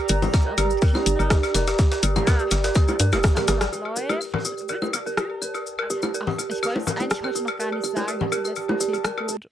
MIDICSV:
0, 0, Header, 1, 5, 480
1, 0, Start_track
1, 0, Key_signature, -2, "minor"
1, 0, Tempo, 483871
1, 1774, Time_signature, 4, 2, 24, 8
1, 9294, End_track
2, 0, Start_track
2, 0, Title_t, "Ambient pad"
2, 0, Program_c, 0, 92
2, 0, Note_on_c, 0, 67, 74
2, 0, Note_on_c, 0, 74, 79
2, 0, Note_on_c, 0, 82, 76
2, 3680, Note_off_c, 0, 67, 0
2, 3691, Note_off_c, 0, 74, 0
2, 3692, Note_on_c, 0, 67, 80
2, 3719, Note_off_c, 0, 82, 0
2, 3939, Note_on_c, 0, 74, 67
2, 4547, Note_on_c, 0, 81, 80
2, 9294, Note_off_c, 0, 67, 0
2, 9294, Note_off_c, 0, 74, 0
2, 9294, Note_off_c, 0, 81, 0
2, 9294, End_track
3, 0, Start_track
3, 0, Title_t, "Synth bell"
3, 0, Program_c, 1, 98
3, 92, Note_on_c, 1, 70, 74
3, 145, Note_off_c, 1, 70, 0
3, 221, Note_on_c, 1, 67, 76
3, 266, Note_off_c, 1, 67, 0
3, 461, Note_on_c, 1, 70, 75
3, 507, Note_off_c, 1, 70, 0
3, 573, Note_on_c, 1, 67, 73
3, 625, Note_off_c, 1, 67, 0
3, 813, Note_on_c, 1, 70, 81
3, 865, Note_off_c, 1, 70, 0
3, 941, Note_on_c, 1, 67, 76
3, 987, Note_off_c, 1, 67, 0
3, 1182, Note_on_c, 1, 70, 76
3, 1227, Note_off_c, 1, 70, 0
3, 1293, Note_on_c, 1, 67, 79
3, 1345, Note_off_c, 1, 67, 0
3, 1534, Note_on_c, 1, 70, 76
3, 1586, Note_off_c, 1, 70, 0
3, 1661, Note_on_c, 1, 67, 76
3, 1706, Note_off_c, 1, 67, 0
3, 1902, Note_on_c, 1, 70, 75
3, 1947, Note_off_c, 1, 70, 0
3, 2013, Note_on_c, 1, 67, 74
3, 2065, Note_off_c, 1, 67, 0
3, 2254, Note_on_c, 1, 70, 79
3, 2305, Note_off_c, 1, 70, 0
3, 2382, Note_on_c, 1, 67, 75
3, 2427, Note_off_c, 1, 67, 0
3, 2621, Note_on_c, 1, 70, 75
3, 2666, Note_off_c, 1, 70, 0
3, 2733, Note_on_c, 1, 67, 82
3, 2785, Note_off_c, 1, 67, 0
3, 2973, Note_on_c, 1, 70, 75
3, 3025, Note_off_c, 1, 70, 0
3, 3101, Note_on_c, 1, 67, 76
3, 3147, Note_off_c, 1, 67, 0
3, 3342, Note_on_c, 1, 70, 76
3, 3387, Note_off_c, 1, 70, 0
3, 3454, Note_on_c, 1, 67, 76
3, 3505, Note_off_c, 1, 67, 0
3, 3694, Note_on_c, 1, 67, 75
3, 3746, Note_off_c, 1, 67, 0
3, 3934, Note_on_c, 1, 70, 68
3, 3985, Note_off_c, 1, 70, 0
3, 4062, Note_on_c, 1, 67, 69
3, 4107, Note_off_c, 1, 67, 0
3, 4302, Note_on_c, 1, 70, 67
3, 4347, Note_off_c, 1, 70, 0
3, 4414, Note_on_c, 1, 67, 66
3, 4466, Note_off_c, 1, 67, 0
3, 4655, Note_on_c, 1, 70, 74
3, 4706, Note_off_c, 1, 70, 0
3, 4782, Note_on_c, 1, 67, 68
3, 4827, Note_off_c, 1, 67, 0
3, 5023, Note_on_c, 1, 70, 69
3, 5068, Note_off_c, 1, 70, 0
3, 5135, Note_on_c, 1, 67, 73
3, 5186, Note_off_c, 1, 67, 0
3, 5374, Note_on_c, 1, 70, 69
3, 5426, Note_off_c, 1, 70, 0
3, 5504, Note_on_c, 1, 67, 69
3, 5548, Note_off_c, 1, 67, 0
3, 5743, Note_on_c, 1, 70, 68
3, 5787, Note_off_c, 1, 70, 0
3, 5854, Note_on_c, 1, 67, 69
3, 5906, Note_off_c, 1, 67, 0
3, 6095, Note_on_c, 1, 70, 76
3, 6146, Note_off_c, 1, 70, 0
3, 6223, Note_on_c, 1, 67, 70
3, 6267, Note_off_c, 1, 67, 0
3, 6462, Note_on_c, 1, 70, 67
3, 6507, Note_off_c, 1, 70, 0
3, 6575, Note_on_c, 1, 67, 75
3, 6626, Note_off_c, 1, 67, 0
3, 6813, Note_on_c, 1, 70, 68
3, 6865, Note_off_c, 1, 70, 0
3, 6942, Note_on_c, 1, 67, 70
3, 6987, Note_off_c, 1, 67, 0
3, 7182, Note_on_c, 1, 70, 68
3, 7227, Note_off_c, 1, 70, 0
3, 7294, Note_on_c, 1, 67, 69
3, 7346, Note_off_c, 1, 67, 0
3, 7534, Note_on_c, 1, 70, 75
3, 7586, Note_off_c, 1, 70, 0
3, 7663, Note_on_c, 1, 67, 69
3, 7708, Note_off_c, 1, 67, 0
3, 7903, Note_on_c, 1, 70, 70
3, 7947, Note_off_c, 1, 70, 0
3, 8014, Note_on_c, 1, 67, 75
3, 8066, Note_off_c, 1, 67, 0
3, 8254, Note_on_c, 1, 70, 69
3, 8306, Note_off_c, 1, 70, 0
3, 8382, Note_on_c, 1, 67, 69
3, 8427, Note_off_c, 1, 67, 0
3, 8623, Note_on_c, 1, 70, 70
3, 8668, Note_off_c, 1, 70, 0
3, 8735, Note_on_c, 1, 67, 70
3, 8786, Note_off_c, 1, 67, 0
3, 8974, Note_on_c, 1, 70, 74
3, 9026, Note_off_c, 1, 70, 0
3, 9102, Note_on_c, 1, 67, 70
3, 9147, Note_off_c, 1, 67, 0
3, 9294, End_track
4, 0, Start_track
4, 0, Title_t, "FM bass"
4, 0, Program_c, 2, 39
4, 93, Note_on_c, 2, 31, 103
4, 280, Note_off_c, 2, 31, 0
4, 573, Note_on_c, 2, 31, 81
4, 760, Note_off_c, 2, 31, 0
4, 1053, Note_on_c, 2, 31, 90
4, 1151, Note_off_c, 2, 31, 0
4, 1181, Note_on_c, 2, 31, 85
4, 1361, Note_off_c, 2, 31, 0
4, 1533, Note_on_c, 2, 29, 82
4, 1720, Note_off_c, 2, 29, 0
4, 2012, Note_on_c, 2, 31, 101
4, 2200, Note_off_c, 2, 31, 0
4, 2493, Note_on_c, 2, 31, 83
4, 2680, Note_off_c, 2, 31, 0
4, 2974, Note_on_c, 2, 43, 101
4, 3102, Note_on_c, 2, 29, 97
4, 3117, Note_off_c, 2, 43, 0
4, 3281, Note_off_c, 2, 29, 0
4, 3454, Note_on_c, 2, 31, 85
4, 3641, Note_off_c, 2, 31, 0
4, 3933, Note_on_c, 2, 31, 95
4, 4120, Note_off_c, 2, 31, 0
4, 4414, Note_on_c, 2, 31, 77
4, 4601, Note_off_c, 2, 31, 0
4, 4894, Note_on_c, 2, 31, 88
4, 4992, Note_off_c, 2, 31, 0
4, 5022, Note_on_c, 2, 31, 82
4, 5201, Note_off_c, 2, 31, 0
4, 5374, Note_on_c, 2, 29, 78
4, 5561, Note_off_c, 2, 29, 0
4, 5854, Note_on_c, 2, 31, 94
4, 6041, Note_off_c, 2, 31, 0
4, 6335, Note_on_c, 2, 31, 78
4, 6521, Note_off_c, 2, 31, 0
4, 6814, Note_on_c, 2, 31, 88
4, 6912, Note_off_c, 2, 31, 0
4, 6942, Note_on_c, 2, 31, 80
4, 7121, Note_off_c, 2, 31, 0
4, 7294, Note_on_c, 2, 29, 77
4, 7481, Note_off_c, 2, 29, 0
4, 7773, Note_on_c, 2, 31, 95
4, 7960, Note_off_c, 2, 31, 0
4, 8254, Note_on_c, 2, 31, 78
4, 8441, Note_off_c, 2, 31, 0
4, 8733, Note_on_c, 2, 31, 87
4, 8831, Note_off_c, 2, 31, 0
4, 8861, Note_on_c, 2, 31, 80
4, 9041, Note_off_c, 2, 31, 0
4, 9213, Note_on_c, 2, 29, 78
4, 9294, Note_off_c, 2, 29, 0
4, 9294, End_track
5, 0, Start_track
5, 0, Title_t, "Drums"
5, 84, Note_on_c, 9, 69, 94
5, 92, Note_on_c, 9, 46, 87
5, 94, Note_on_c, 9, 42, 66
5, 183, Note_off_c, 9, 69, 0
5, 192, Note_off_c, 9, 46, 0
5, 193, Note_off_c, 9, 42, 0
5, 221, Note_on_c, 9, 61, 64
5, 221, Note_on_c, 9, 64, 86
5, 222, Note_on_c, 9, 42, 45
5, 226, Note_on_c, 9, 69, 34
5, 320, Note_off_c, 9, 61, 0
5, 320, Note_off_c, 9, 64, 0
5, 321, Note_off_c, 9, 42, 0
5, 325, Note_off_c, 9, 69, 0
5, 332, Note_on_c, 9, 75, 70
5, 332, Note_on_c, 9, 76, 41
5, 333, Note_on_c, 9, 36, 113
5, 334, Note_on_c, 9, 38, 118
5, 334, Note_on_c, 9, 42, 87
5, 335, Note_on_c, 9, 69, 43
5, 431, Note_off_c, 9, 75, 0
5, 431, Note_off_c, 9, 76, 0
5, 433, Note_off_c, 9, 36, 0
5, 433, Note_off_c, 9, 38, 0
5, 433, Note_off_c, 9, 42, 0
5, 435, Note_off_c, 9, 69, 0
5, 572, Note_on_c, 9, 69, 95
5, 573, Note_on_c, 9, 38, 43
5, 573, Note_on_c, 9, 42, 68
5, 573, Note_on_c, 9, 46, 87
5, 573, Note_on_c, 9, 76, 81
5, 672, Note_off_c, 9, 46, 0
5, 672, Note_off_c, 9, 69, 0
5, 672, Note_off_c, 9, 76, 0
5, 673, Note_off_c, 9, 38, 0
5, 673, Note_off_c, 9, 42, 0
5, 699, Note_on_c, 9, 69, 38
5, 798, Note_off_c, 9, 69, 0
5, 809, Note_on_c, 9, 69, 51
5, 813, Note_on_c, 9, 36, 112
5, 814, Note_on_c, 9, 46, 80
5, 814, Note_on_c, 9, 76, 39
5, 908, Note_off_c, 9, 69, 0
5, 912, Note_off_c, 9, 36, 0
5, 913, Note_off_c, 9, 46, 0
5, 913, Note_off_c, 9, 76, 0
5, 941, Note_on_c, 9, 38, 41
5, 942, Note_on_c, 9, 61, 76
5, 942, Note_on_c, 9, 75, 68
5, 1040, Note_off_c, 9, 38, 0
5, 1041, Note_off_c, 9, 61, 0
5, 1041, Note_off_c, 9, 75, 0
5, 1053, Note_on_c, 9, 42, 67
5, 1053, Note_on_c, 9, 46, 89
5, 1060, Note_on_c, 9, 69, 84
5, 1152, Note_off_c, 9, 42, 0
5, 1152, Note_off_c, 9, 46, 0
5, 1159, Note_off_c, 9, 69, 0
5, 1182, Note_on_c, 9, 76, 41
5, 1188, Note_on_c, 9, 69, 36
5, 1282, Note_off_c, 9, 76, 0
5, 1287, Note_off_c, 9, 69, 0
5, 1292, Note_on_c, 9, 37, 104
5, 1293, Note_on_c, 9, 36, 113
5, 1293, Note_on_c, 9, 38, 112
5, 1293, Note_on_c, 9, 42, 89
5, 1296, Note_on_c, 9, 69, 46
5, 1392, Note_off_c, 9, 36, 0
5, 1392, Note_off_c, 9, 37, 0
5, 1392, Note_off_c, 9, 38, 0
5, 1392, Note_off_c, 9, 42, 0
5, 1395, Note_off_c, 9, 69, 0
5, 1420, Note_on_c, 9, 69, 33
5, 1422, Note_on_c, 9, 38, 41
5, 1422, Note_on_c, 9, 76, 79
5, 1519, Note_off_c, 9, 69, 0
5, 1521, Note_off_c, 9, 38, 0
5, 1521, Note_off_c, 9, 76, 0
5, 1532, Note_on_c, 9, 46, 84
5, 1533, Note_on_c, 9, 38, 103
5, 1533, Note_on_c, 9, 42, 79
5, 1534, Note_on_c, 9, 75, 67
5, 1538, Note_on_c, 9, 69, 76
5, 1632, Note_off_c, 9, 38, 0
5, 1632, Note_off_c, 9, 42, 0
5, 1632, Note_off_c, 9, 46, 0
5, 1633, Note_off_c, 9, 75, 0
5, 1637, Note_off_c, 9, 69, 0
5, 1656, Note_on_c, 9, 69, 37
5, 1662, Note_on_c, 9, 38, 102
5, 1662, Note_on_c, 9, 42, 77
5, 1663, Note_on_c, 9, 76, 42
5, 1756, Note_off_c, 9, 69, 0
5, 1761, Note_off_c, 9, 38, 0
5, 1761, Note_off_c, 9, 42, 0
5, 1762, Note_off_c, 9, 76, 0
5, 1769, Note_on_c, 9, 69, 46
5, 1773, Note_on_c, 9, 36, 112
5, 1773, Note_on_c, 9, 38, 107
5, 1773, Note_on_c, 9, 42, 78
5, 1868, Note_off_c, 9, 69, 0
5, 1872, Note_off_c, 9, 36, 0
5, 1872, Note_off_c, 9, 38, 0
5, 1872, Note_off_c, 9, 42, 0
5, 1901, Note_on_c, 9, 38, 105
5, 1901, Note_on_c, 9, 42, 78
5, 1902, Note_on_c, 9, 69, 36
5, 2000, Note_off_c, 9, 38, 0
5, 2000, Note_off_c, 9, 42, 0
5, 2001, Note_off_c, 9, 69, 0
5, 2012, Note_on_c, 9, 69, 86
5, 2013, Note_on_c, 9, 42, 67
5, 2013, Note_on_c, 9, 46, 92
5, 2013, Note_on_c, 9, 76, 43
5, 2111, Note_off_c, 9, 69, 0
5, 2112, Note_off_c, 9, 42, 0
5, 2112, Note_off_c, 9, 46, 0
5, 2113, Note_off_c, 9, 76, 0
5, 2142, Note_on_c, 9, 42, 45
5, 2142, Note_on_c, 9, 69, 34
5, 2143, Note_on_c, 9, 61, 67
5, 2143, Note_on_c, 9, 64, 92
5, 2143, Note_on_c, 9, 75, 68
5, 2241, Note_off_c, 9, 42, 0
5, 2241, Note_off_c, 9, 69, 0
5, 2242, Note_off_c, 9, 61, 0
5, 2242, Note_off_c, 9, 64, 0
5, 2242, Note_off_c, 9, 75, 0
5, 2251, Note_on_c, 9, 69, 50
5, 2253, Note_on_c, 9, 36, 113
5, 2254, Note_on_c, 9, 38, 116
5, 2254, Note_on_c, 9, 42, 87
5, 2254, Note_on_c, 9, 76, 82
5, 2350, Note_off_c, 9, 69, 0
5, 2352, Note_off_c, 9, 36, 0
5, 2353, Note_off_c, 9, 38, 0
5, 2353, Note_off_c, 9, 42, 0
5, 2353, Note_off_c, 9, 76, 0
5, 2373, Note_on_c, 9, 69, 36
5, 2472, Note_off_c, 9, 69, 0
5, 2489, Note_on_c, 9, 69, 92
5, 2492, Note_on_c, 9, 46, 85
5, 2493, Note_on_c, 9, 38, 104
5, 2493, Note_on_c, 9, 42, 80
5, 2493, Note_on_c, 9, 76, 41
5, 2588, Note_off_c, 9, 69, 0
5, 2591, Note_off_c, 9, 46, 0
5, 2592, Note_off_c, 9, 38, 0
5, 2592, Note_off_c, 9, 42, 0
5, 2592, Note_off_c, 9, 76, 0
5, 2618, Note_on_c, 9, 69, 41
5, 2621, Note_on_c, 9, 38, 105
5, 2621, Note_on_c, 9, 42, 80
5, 2717, Note_off_c, 9, 69, 0
5, 2721, Note_off_c, 9, 38, 0
5, 2721, Note_off_c, 9, 42, 0
5, 2723, Note_on_c, 9, 69, 48
5, 2733, Note_on_c, 9, 36, 118
5, 2733, Note_on_c, 9, 38, 101
5, 2733, Note_on_c, 9, 42, 80
5, 2733, Note_on_c, 9, 75, 68
5, 2822, Note_off_c, 9, 69, 0
5, 2832, Note_off_c, 9, 36, 0
5, 2832, Note_off_c, 9, 38, 0
5, 2832, Note_off_c, 9, 42, 0
5, 2832, Note_off_c, 9, 75, 0
5, 2856, Note_on_c, 9, 69, 37
5, 2862, Note_on_c, 9, 61, 76
5, 2862, Note_on_c, 9, 76, 42
5, 2955, Note_off_c, 9, 69, 0
5, 2961, Note_off_c, 9, 61, 0
5, 2961, Note_off_c, 9, 76, 0
5, 2970, Note_on_c, 9, 69, 84
5, 2972, Note_on_c, 9, 46, 89
5, 2973, Note_on_c, 9, 38, 40
5, 2973, Note_on_c, 9, 42, 61
5, 3070, Note_off_c, 9, 69, 0
5, 3071, Note_off_c, 9, 46, 0
5, 3072, Note_off_c, 9, 38, 0
5, 3072, Note_off_c, 9, 42, 0
5, 3096, Note_on_c, 9, 69, 37
5, 3102, Note_on_c, 9, 38, 106
5, 3102, Note_on_c, 9, 42, 83
5, 3102, Note_on_c, 9, 61, 54
5, 3102, Note_on_c, 9, 76, 82
5, 3195, Note_off_c, 9, 69, 0
5, 3201, Note_off_c, 9, 38, 0
5, 3201, Note_off_c, 9, 42, 0
5, 3201, Note_off_c, 9, 61, 0
5, 3201, Note_off_c, 9, 76, 0
5, 3205, Note_on_c, 9, 69, 53
5, 3212, Note_on_c, 9, 37, 105
5, 3213, Note_on_c, 9, 36, 118
5, 3213, Note_on_c, 9, 38, 105
5, 3213, Note_on_c, 9, 42, 79
5, 3305, Note_off_c, 9, 69, 0
5, 3311, Note_off_c, 9, 37, 0
5, 3312, Note_off_c, 9, 36, 0
5, 3313, Note_off_c, 9, 38, 0
5, 3313, Note_off_c, 9, 42, 0
5, 3335, Note_on_c, 9, 69, 33
5, 3341, Note_on_c, 9, 37, 51
5, 3341, Note_on_c, 9, 64, 77
5, 3341, Note_on_c, 9, 75, 67
5, 3341, Note_on_c, 9, 76, 41
5, 3342, Note_on_c, 9, 38, 104
5, 3342, Note_on_c, 9, 42, 81
5, 3434, Note_off_c, 9, 69, 0
5, 3440, Note_off_c, 9, 37, 0
5, 3441, Note_off_c, 9, 38, 0
5, 3441, Note_off_c, 9, 42, 0
5, 3441, Note_off_c, 9, 64, 0
5, 3441, Note_off_c, 9, 75, 0
5, 3441, Note_off_c, 9, 76, 0
5, 3448, Note_on_c, 9, 69, 81
5, 3452, Note_on_c, 9, 37, 74
5, 3452, Note_on_c, 9, 46, 85
5, 3453, Note_on_c, 9, 38, 105
5, 3453, Note_on_c, 9, 42, 77
5, 3548, Note_off_c, 9, 69, 0
5, 3551, Note_off_c, 9, 37, 0
5, 3551, Note_off_c, 9, 46, 0
5, 3552, Note_off_c, 9, 38, 0
5, 3552, Note_off_c, 9, 42, 0
5, 3580, Note_on_c, 9, 37, 79
5, 3581, Note_on_c, 9, 38, 101
5, 3581, Note_on_c, 9, 42, 75
5, 3581, Note_on_c, 9, 69, 39
5, 3679, Note_off_c, 9, 37, 0
5, 3680, Note_off_c, 9, 69, 0
5, 3681, Note_off_c, 9, 38, 0
5, 3681, Note_off_c, 9, 42, 0
5, 3698, Note_on_c, 9, 69, 46
5, 3797, Note_off_c, 9, 69, 0
5, 3821, Note_on_c, 9, 76, 37
5, 3921, Note_off_c, 9, 76, 0
5, 3929, Note_on_c, 9, 69, 90
5, 4029, Note_off_c, 9, 69, 0
5, 4062, Note_on_c, 9, 61, 62
5, 4062, Note_on_c, 9, 76, 74
5, 4065, Note_on_c, 9, 69, 38
5, 4161, Note_off_c, 9, 61, 0
5, 4161, Note_off_c, 9, 76, 0
5, 4164, Note_off_c, 9, 69, 0
5, 4173, Note_on_c, 9, 75, 60
5, 4179, Note_on_c, 9, 69, 45
5, 4272, Note_off_c, 9, 75, 0
5, 4278, Note_off_c, 9, 69, 0
5, 4302, Note_on_c, 9, 64, 88
5, 4302, Note_on_c, 9, 76, 38
5, 4401, Note_off_c, 9, 64, 0
5, 4401, Note_off_c, 9, 76, 0
5, 4413, Note_on_c, 9, 69, 84
5, 4512, Note_off_c, 9, 69, 0
5, 4542, Note_on_c, 9, 69, 34
5, 4641, Note_off_c, 9, 69, 0
5, 4647, Note_on_c, 9, 69, 49
5, 4654, Note_on_c, 9, 76, 37
5, 4747, Note_off_c, 9, 69, 0
5, 4754, Note_off_c, 9, 76, 0
5, 4781, Note_on_c, 9, 61, 72
5, 4781, Note_on_c, 9, 75, 60
5, 4880, Note_off_c, 9, 61, 0
5, 4880, Note_off_c, 9, 75, 0
5, 4894, Note_on_c, 9, 76, 76
5, 4896, Note_on_c, 9, 69, 79
5, 4993, Note_off_c, 9, 76, 0
5, 4995, Note_off_c, 9, 69, 0
5, 5026, Note_on_c, 9, 69, 34
5, 5125, Note_off_c, 9, 69, 0
5, 5132, Note_on_c, 9, 37, 97
5, 5133, Note_on_c, 9, 76, 36
5, 5136, Note_on_c, 9, 69, 47
5, 5232, Note_off_c, 9, 37, 0
5, 5232, Note_off_c, 9, 76, 0
5, 5235, Note_off_c, 9, 69, 0
5, 5373, Note_on_c, 9, 75, 57
5, 5378, Note_on_c, 9, 69, 81
5, 5472, Note_off_c, 9, 75, 0
5, 5477, Note_off_c, 9, 69, 0
5, 5500, Note_on_c, 9, 76, 38
5, 5502, Note_on_c, 9, 69, 38
5, 5600, Note_off_c, 9, 76, 0
5, 5601, Note_off_c, 9, 69, 0
5, 5620, Note_on_c, 9, 69, 45
5, 5719, Note_off_c, 9, 69, 0
5, 5741, Note_on_c, 9, 76, 75
5, 5840, Note_off_c, 9, 76, 0
5, 5855, Note_on_c, 9, 69, 90
5, 5954, Note_off_c, 9, 69, 0
5, 5973, Note_on_c, 9, 69, 38
5, 5981, Note_on_c, 9, 61, 66
5, 5981, Note_on_c, 9, 75, 57
5, 5981, Note_on_c, 9, 76, 35
5, 6072, Note_off_c, 9, 69, 0
5, 6080, Note_off_c, 9, 61, 0
5, 6080, Note_off_c, 9, 75, 0
5, 6080, Note_off_c, 9, 76, 0
5, 6095, Note_on_c, 9, 69, 48
5, 6194, Note_off_c, 9, 69, 0
5, 6221, Note_on_c, 9, 64, 88
5, 6321, Note_off_c, 9, 64, 0
5, 6334, Note_on_c, 9, 76, 36
5, 6338, Note_on_c, 9, 69, 81
5, 6433, Note_off_c, 9, 76, 0
5, 6437, Note_off_c, 9, 69, 0
5, 6457, Note_on_c, 9, 69, 38
5, 6557, Note_off_c, 9, 69, 0
5, 6574, Note_on_c, 9, 75, 59
5, 6574, Note_on_c, 9, 76, 72
5, 6580, Note_on_c, 9, 69, 51
5, 6674, Note_off_c, 9, 75, 0
5, 6674, Note_off_c, 9, 76, 0
5, 6679, Note_off_c, 9, 69, 0
5, 6703, Note_on_c, 9, 61, 74
5, 6802, Note_off_c, 9, 61, 0
5, 6814, Note_on_c, 9, 64, 76
5, 6814, Note_on_c, 9, 76, 36
5, 6820, Note_on_c, 9, 69, 81
5, 6913, Note_off_c, 9, 64, 0
5, 6913, Note_off_c, 9, 76, 0
5, 6919, Note_off_c, 9, 69, 0
5, 6943, Note_on_c, 9, 61, 54
5, 6944, Note_on_c, 9, 69, 41
5, 7042, Note_off_c, 9, 61, 0
5, 7043, Note_off_c, 9, 69, 0
5, 7046, Note_on_c, 9, 69, 53
5, 7052, Note_on_c, 9, 37, 101
5, 7145, Note_off_c, 9, 69, 0
5, 7151, Note_off_c, 9, 37, 0
5, 7183, Note_on_c, 9, 75, 58
5, 7183, Note_on_c, 9, 76, 38
5, 7282, Note_off_c, 9, 75, 0
5, 7282, Note_off_c, 9, 76, 0
5, 7296, Note_on_c, 9, 69, 89
5, 7395, Note_off_c, 9, 69, 0
5, 7414, Note_on_c, 9, 69, 34
5, 7422, Note_on_c, 9, 76, 74
5, 7513, Note_off_c, 9, 69, 0
5, 7521, Note_off_c, 9, 76, 0
5, 7539, Note_on_c, 9, 69, 51
5, 7638, Note_off_c, 9, 69, 0
5, 7662, Note_on_c, 9, 76, 35
5, 7761, Note_off_c, 9, 76, 0
5, 7773, Note_on_c, 9, 75, 59
5, 7774, Note_on_c, 9, 69, 91
5, 7873, Note_off_c, 9, 69, 0
5, 7873, Note_off_c, 9, 75, 0
5, 7899, Note_on_c, 9, 69, 37
5, 7902, Note_on_c, 9, 61, 67
5, 7998, Note_off_c, 9, 69, 0
5, 8001, Note_off_c, 9, 61, 0
5, 8015, Note_on_c, 9, 76, 36
5, 8016, Note_on_c, 9, 69, 50
5, 8114, Note_off_c, 9, 76, 0
5, 8115, Note_off_c, 9, 69, 0
5, 8143, Note_on_c, 9, 64, 87
5, 8242, Note_off_c, 9, 64, 0
5, 8254, Note_on_c, 9, 76, 70
5, 8255, Note_on_c, 9, 69, 86
5, 8353, Note_off_c, 9, 76, 0
5, 8355, Note_off_c, 9, 69, 0
5, 8381, Note_on_c, 9, 69, 41
5, 8383, Note_on_c, 9, 75, 58
5, 8480, Note_off_c, 9, 69, 0
5, 8482, Note_off_c, 9, 75, 0
5, 8488, Note_on_c, 9, 69, 49
5, 8496, Note_on_c, 9, 76, 35
5, 8587, Note_off_c, 9, 69, 0
5, 8595, Note_off_c, 9, 76, 0
5, 8622, Note_on_c, 9, 61, 78
5, 8721, Note_off_c, 9, 61, 0
5, 8734, Note_on_c, 9, 69, 96
5, 8833, Note_off_c, 9, 69, 0
5, 8863, Note_on_c, 9, 76, 36
5, 8868, Note_on_c, 9, 69, 38
5, 8962, Note_off_c, 9, 76, 0
5, 8967, Note_off_c, 9, 69, 0
5, 8972, Note_on_c, 9, 37, 100
5, 8973, Note_on_c, 9, 69, 51
5, 8974, Note_on_c, 9, 75, 58
5, 9071, Note_off_c, 9, 37, 0
5, 9072, Note_off_c, 9, 69, 0
5, 9073, Note_off_c, 9, 75, 0
5, 9103, Note_on_c, 9, 76, 70
5, 9202, Note_off_c, 9, 76, 0
5, 9210, Note_on_c, 9, 69, 91
5, 9294, Note_off_c, 9, 69, 0
5, 9294, End_track
0, 0, End_of_file